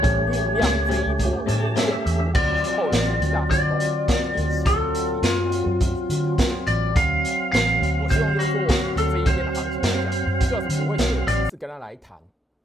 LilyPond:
<<
  \new Staff \with { instrumentName = "Lead electric guitar" } { \time 4/4 \key a \dorian \tempo 4 = 104 cis''2. r4 | d''2 d''2 | a'4 eis'2~ eis'8 d''8 | eis''4 eis''4 c''8 fis'4 a'8 |
c''2.~ c''8 d''8 | }
  \new Staff \with { instrumentName = "Tonewheel organ" } { \time 4/4 \key a \dorian << { r2 r8 a''8 e''4 | r1 | r1 | r1 |
r1 | } \\ { <a cis' g'>1 | <fis c' eis'>1~ | <fis c' eis'>1 | <fis c' eis''>1~ |
<fis c' eis''>1 | } >> }
  \new Staff \with { instrumentName = "Clean electric guitar" } { \time 4/4 \key a \dorian <a, g bis cis'>8 r8 <a, g bis cis'>16 r16 <a, g bis cis'>16 r8. <a, g bis cis'>16 r16 <a, g bis cis'>8 r8 | r1 | r1 | r1 |
r1 | }
  \new Staff \with { instrumentName = "Fingered electric bass" } { \clef bass \time 4/4 \key a \dorian a,,4 cis,8. cis,8 r16 a,8 r8 e,8 | d,8 r8 a,,8 d,8 d4. d,8~ | d,4 fis,8. fis,8 r16 d8 r8 a,,8 | d,8 r8 a,,8 d,8 d4. d,8~ |
d,4 fis,8. fis,8 r16 d8 b,,8 a,,8 | }
  \new DrumStaff \with { instrumentName = "Drums" } \drummode { \time 4/4 <hh bd>8 hh8 <hh sn>8 hh8 <hh bd>8 hh8 <hh sn>8 hh8 | <cymc bd>8 hh8 <hh sn>8 hh8 <hh bd>8 hh8 <hh bd sn>8 hh8 | <hh bd>8 hh8 <hh sn>8 hh8 <hh bd>8 hh8 <hh bd sn>8 hh8 | <hh bd>8 hh8 <hh sn>8 hh8 <hh bd>8 hh8 <hh bd sn>8 hh8 |
<hh bd>8 hh8 <hh sn>8 hh8 <hh bd>8 hh8 <hh sn>8 hh8 | }
>>